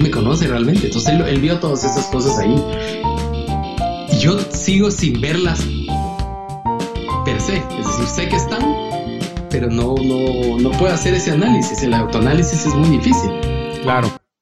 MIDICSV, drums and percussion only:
0, 0, Header, 1, 2, 480
1, 0, Start_track
1, 0, Tempo, 603622
1, 1081, Time_signature, 4, 2, 24, 8
1, 11269, End_track
2, 0, Start_track
2, 0, Title_t, "Drums"
2, 6, Note_on_c, 9, 36, 70
2, 86, Note_off_c, 9, 36, 0
2, 120, Note_on_c, 9, 64, 59
2, 121, Note_on_c, 9, 42, 72
2, 199, Note_off_c, 9, 64, 0
2, 200, Note_off_c, 9, 42, 0
2, 252, Note_on_c, 9, 38, 33
2, 331, Note_off_c, 9, 38, 0
2, 361, Note_on_c, 9, 42, 57
2, 441, Note_off_c, 9, 42, 0
2, 494, Note_on_c, 9, 38, 31
2, 574, Note_off_c, 9, 38, 0
2, 599, Note_on_c, 9, 42, 84
2, 604, Note_on_c, 9, 38, 95
2, 678, Note_off_c, 9, 42, 0
2, 683, Note_off_c, 9, 38, 0
2, 725, Note_on_c, 9, 63, 66
2, 804, Note_off_c, 9, 63, 0
2, 839, Note_on_c, 9, 64, 77
2, 841, Note_on_c, 9, 48, 62
2, 918, Note_off_c, 9, 64, 0
2, 920, Note_off_c, 9, 48, 0
2, 963, Note_on_c, 9, 63, 68
2, 965, Note_on_c, 9, 43, 74
2, 1043, Note_off_c, 9, 63, 0
2, 1045, Note_off_c, 9, 43, 0
2, 1076, Note_on_c, 9, 49, 72
2, 1080, Note_on_c, 9, 36, 92
2, 1156, Note_off_c, 9, 49, 0
2, 1160, Note_off_c, 9, 36, 0
2, 1320, Note_on_c, 9, 64, 58
2, 1321, Note_on_c, 9, 42, 46
2, 1399, Note_off_c, 9, 64, 0
2, 1400, Note_off_c, 9, 42, 0
2, 1563, Note_on_c, 9, 42, 71
2, 1568, Note_on_c, 9, 38, 105
2, 1643, Note_off_c, 9, 42, 0
2, 1647, Note_off_c, 9, 38, 0
2, 1689, Note_on_c, 9, 36, 77
2, 1692, Note_on_c, 9, 63, 65
2, 1769, Note_off_c, 9, 36, 0
2, 1771, Note_off_c, 9, 63, 0
2, 1804, Note_on_c, 9, 42, 48
2, 1808, Note_on_c, 9, 64, 63
2, 1883, Note_off_c, 9, 42, 0
2, 1888, Note_off_c, 9, 64, 0
2, 2045, Note_on_c, 9, 36, 68
2, 2045, Note_on_c, 9, 42, 73
2, 2124, Note_off_c, 9, 36, 0
2, 2124, Note_off_c, 9, 42, 0
2, 2171, Note_on_c, 9, 36, 77
2, 2250, Note_off_c, 9, 36, 0
2, 2282, Note_on_c, 9, 63, 58
2, 2283, Note_on_c, 9, 42, 53
2, 2361, Note_off_c, 9, 63, 0
2, 2362, Note_off_c, 9, 42, 0
2, 2522, Note_on_c, 9, 42, 72
2, 2526, Note_on_c, 9, 38, 94
2, 2601, Note_off_c, 9, 42, 0
2, 2606, Note_off_c, 9, 38, 0
2, 2760, Note_on_c, 9, 64, 70
2, 2761, Note_on_c, 9, 42, 53
2, 2766, Note_on_c, 9, 38, 28
2, 2840, Note_off_c, 9, 64, 0
2, 2841, Note_off_c, 9, 42, 0
2, 2846, Note_off_c, 9, 38, 0
2, 2889, Note_on_c, 9, 63, 63
2, 2969, Note_off_c, 9, 63, 0
2, 3001, Note_on_c, 9, 42, 67
2, 3004, Note_on_c, 9, 36, 94
2, 3080, Note_off_c, 9, 42, 0
2, 3084, Note_off_c, 9, 36, 0
2, 3240, Note_on_c, 9, 42, 52
2, 3243, Note_on_c, 9, 64, 53
2, 3320, Note_off_c, 9, 42, 0
2, 3322, Note_off_c, 9, 64, 0
2, 3480, Note_on_c, 9, 42, 76
2, 3485, Note_on_c, 9, 38, 100
2, 3560, Note_off_c, 9, 42, 0
2, 3564, Note_off_c, 9, 38, 0
2, 3611, Note_on_c, 9, 36, 72
2, 3612, Note_on_c, 9, 63, 65
2, 3691, Note_off_c, 9, 36, 0
2, 3691, Note_off_c, 9, 63, 0
2, 3724, Note_on_c, 9, 64, 68
2, 3727, Note_on_c, 9, 42, 55
2, 3803, Note_off_c, 9, 64, 0
2, 3807, Note_off_c, 9, 42, 0
2, 3963, Note_on_c, 9, 42, 69
2, 3966, Note_on_c, 9, 36, 67
2, 4043, Note_off_c, 9, 42, 0
2, 4045, Note_off_c, 9, 36, 0
2, 4093, Note_on_c, 9, 36, 75
2, 4172, Note_off_c, 9, 36, 0
2, 4204, Note_on_c, 9, 42, 54
2, 4207, Note_on_c, 9, 63, 67
2, 4283, Note_off_c, 9, 42, 0
2, 4286, Note_off_c, 9, 63, 0
2, 4332, Note_on_c, 9, 36, 70
2, 4412, Note_off_c, 9, 36, 0
2, 4443, Note_on_c, 9, 42, 77
2, 4448, Note_on_c, 9, 38, 94
2, 4523, Note_off_c, 9, 42, 0
2, 4528, Note_off_c, 9, 38, 0
2, 4681, Note_on_c, 9, 64, 69
2, 4686, Note_on_c, 9, 46, 72
2, 4761, Note_off_c, 9, 64, 0
2, 4765, Note_off_c, 9, 46, 0
2, 4804, Note_on_c, 9, 63, 73
2, 4883, Note_off_c, 9, 63, 0
2, 4924, Note_on_c, 9, 42, 67
2, 4925, Note_on_c, 9, 36, 91
2, 5004, Note_off_c, 9, 42, 0
2, 5005, Note_off_c, 9, 36, 0
2, 5159, Note_on_c, 9, 64, 54
2, 5165, Note_on_c, 9, 42, 53
2, 5239, Note_off_c, 9, 64, 0
2, 5244, Note_off_c, 9, 42, 0
2, 5403, Note_on_c, 9, 42, 73
2, 5408, Note_on_c, 9, 38, 109
2, 5483, Note_off_c, 9, 42, 0
2, 5488, Note_off_c, 9, 38, 0
2, 5531, Note_on_c, 9, 63, 60
2, 5532, Note_on_c, 9, 36, 72
2, 5610, Note_off_c, 9, 63, 0
2, 5611, Note_off_c, 9, 36, 0
2, 5646, Note_on_c, 9, 42, 50
2, 5646, Note_on_c, 9, 64, 65
2, 5725, Note_off_c, 9, 42, 0
2, 5725, Note_off_c, 9, 64, 0
2, 5882, Note_on_c, 9, 42, 61
2, 5884, Note_on_c, 9, 36, 66
2, 5961, Note_off_c, 9, 42, 0
2, 5963, Note_off_c, 9, 36, 0
2, 6010, Note_on_c, 9, 36, 73
2, 6090, Note_off_c, 9, 36, 0
2, 6121, Note_on_c, 9, 42, 47
2, 6123, Note_on_c, 9, 63, 64
2, 6200, Note_off_c, 9, 42, 0
2, 6202, Note_off_c, 9, 63, 0
2, 6253, Note_on_c, 9, 38, 31
2, 6332, Note_off_c, 9, 38, 0
2, 6360, Note_on_c, 9, 42, 72
2, 6365, Note_on_c, 9, 38, 95
2, 6439, Note_off_c, 9, 42, 0
2, 6444, Note_off_c, 9, 38, 0
2, 6601, Note_on_c, 9, 42, 53
2, 6607, Note_on_c, 9, 64, 60
2, 6681, Note_off_c, 9, 42, 0
2, 6686, Note_off_c, 9, 64, 0
2, 6732, Note_on_c, 9, 63, 57
2, 6812, Note_off_c, 9, 63, 0
2, 6843, Note_on_c, 9, 36, 95
2, 6843, Note_on_c, 9, 42, 64
2, 6922, Note_off_c, 9, 42, 0
2, 6923, Note_off_c, 9, 36, 0
2, 7080, Note_on_c, 9, 64, 48
2, 7085, Note_on_c, 9, 42, 52
2, 7090, Note_on_c, 9, 38, 27
2, 7160, Note_off_c, 9, 64, 0
2, 7165, Note_off_c, 9, 42, 0
2, 7169, Note_off_c, 9, 38, 0
2, 7319, Note_on_c, 9, 64, 54
2, 7321, Note_on_c, 9, 42, 81
2, 7326, Note_on_c, 9, 38, 97
2, 7399, Note_off_c, 9, 64, 0
2, 7400, Note_off_c, 9, 42, 0
2, 7405, Note_off_c, 9, 38, 0
2, 7449, Note_on_c, 9, 36, 74
2, 7449, Note_on_c, 9, 63, 62
2, 7528, Note_off_c, 9, 36, 0
2, 7528, Note_off_c, 9, 63, 0
2, 7559, Note_on_c, 9, 42, 61
2, 7562, Note_on_c, 9, 63, 60
2, 7562, Note_on_c, 9, 64, 58
2, 7638, Note_off_c, 9, 42, 0
2, 7641, Note_off_c, 9, 63, 0
2, 7641, Note_off_c, 9, 64, 0
2, 7799, Note_on_c, 9, 42, 72
2, 7800, Note_on_c, 9, 36, 69
2, 7878, Note_off_c, 9, 42, 0
2, 7880, Note_off_c, 9, 36, 0
2, 7926, Note_on_c, 9, 36, 75
2, 8005, Note_off_c, 9, 36, 0
2, 8033, Note_on_c, 9, 42, 53
2, 8113, Note_off_c, 9, 42, 0
2, 8166, Note_on_c, 9, 36, 65
2, 8245, Note_off_c, 9, 36, 0
2, 8283, Note_on_c, 9, 38, 52
2, 8362, Note_off_c, 9, 38, 0
2, 8409, Note_on_c, 9, 63, 60
2, 8411, Note_on_c, 9, 38, 51
2, 8489, Note_off_c, 9, 63, 0
2, 8490, Note_off_c, 9, 38, 0
2, 8524, Note_on_c, 9, 38, 81
2, 8526, Note_on_c, 9, 64, 64
2, 8604, Note_off_c, 9, 38, 0
2, 8606, Note_off_c, 9, 64, 0
2, 8651, Note_on_c, 9, 38, 74
2, 8656, Note_on_c, 9, 63, 66
2, 8731, Note_off_c, 9, 38, 0
2, 8735, Note_off_c, 9, 63, 0
2, 8760, Note_on_c, 9, 42, 72
2, 8839, Note_off_c, 9, 42, 0
2, 8999, Note_on_c, 9, 42, 47
2, 9007, Note_on_c, 9, 64, 55
2, 9079, Note_off_c, 9, 42, 0
2, 9086, Note_off_c, 9, 64, 0
2, 9242, Note_on_c, 9, 42, 77
2, 9246, Note_on_c, 9, 38, 99
2, 9321, Note_off_c, 9, 42, 0
2, 9326, Note_off_c, 9, 38, 0
2, 9367, Note_on_c, 9, 63, 64
2, 9368, Note_on_c, 9, 36, 79
2, 9446, Note_off_c, 9, 63, 0
2, 9447, Note_off_c, 9, 36, 0
2, 9479, Note_on_c, 9, 42, 52
2, 9479, Note_on_c, 9, 64, 61
2, 9558, Note_off_c, 9, 42, 0
2, 9558, Note_off_c, 9, 64, 0
2, 9718, Note_on_c, 9, 42, 69
2, 9719, Note_on_c, 9, 36, 62
2, 9797, Note_off_c, 9, 42, 0
2, 9798, Note_off_c, 9, 36, 0
2, 9846, Note_on_c, 9, 36, 71
2, 9925, Note_off_c, 9, 36, 0
2, 9960, Note_on_c, 9, 63, 66
2, 9961, Note_on_c, 9, 42, 53
2, 10039, Note_off_c, 9, 63, 0
2, 10040, Note_off_c, 9, 42, 0
2, 10203, Note_on_c, 9, 42, 72
2, 10208, Note_on_c, 9, 38, 93
2, 10282, Note_off_c, 9, 42, 0
2, 10287, Note_off_c, 9, 38, 0
2, 10434, Note_on_c, 9, 64, 70
2, 10441, Note_on_c, 9, 42, 58
2, 10514, Note_off_c, 9, 64, 0
2, 10521, Note_off_c, 9, 42, 0
2, 10565, Note_on_c, 9, 63, 68
2, 10645, Note_off_c, 9, 63, 0
2, 10680, Note_on_c, 9, 36, 92
2, 10680, Note_on_c, 9, 42, 63
2, 10759, Note_off_c, 9, 36, 0
2, 10760, Note_off_c, 9, 42, 0
2, 10917, Note_on_c, 9, 64, 59
2, 10920, Note_on_c, 9, 42, 49
2, 10996, Note_off_c, 9, 64, 0
2, 11000, Note_off_c, 9, 42, 0
2, 11155, Note_on_c, 9, 42, 74
2, 11160, Note_on_c, 9, 38, 103
2, 11234, Note_off_c, 9, 42, 0
2, 11239, Note_off_c, 9, 38, 0
2, 11269, End_track
0, 0, End_of_file